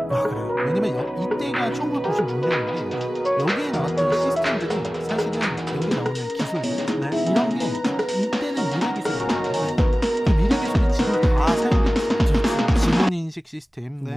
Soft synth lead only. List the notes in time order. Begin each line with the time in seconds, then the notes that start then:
5.91 B4
6.15 A#4
6.40 D#5
6.64 C#5
7.12 E5
7.60 B4
9.78 B4
10.02 A#4
10.51 C#5
10.99 B4
11.48 A#4